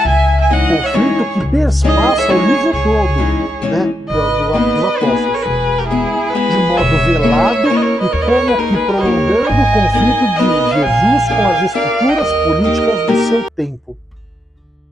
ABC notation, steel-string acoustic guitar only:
X:1
M:3/4
L:1/8
Q:"Swing" 1/4=134
K:C#m
V:1 name="Steel-string acoustic guitar"
z2 [E,G,CD] z [E,G,CD] z | z2 [E,G,CD] z [E,G,CD] z | z2 [E,G,CD] z [E,G,CD] z | [K:G#m] z2 [A,B,DG] z [A,B,DG] z |
z2 [G,B,EG] z [G,B,EG] z | z2 [A,CEA] z [A,CEA] z | z2 [A,DGA] z [A,D=GA] z | z2 [B,DGA] z [B,DGA] z |
z2 [=D^EGA] z [DEGA] z | z2 [A,D=GA] z [A,DGA] z |]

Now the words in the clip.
conflito que perspassa o livro todo né, do, do Ato dos Apóstolos, de modo velado e como que prolongando o conflito de Jesus com as estruturas políticas do seu tempo.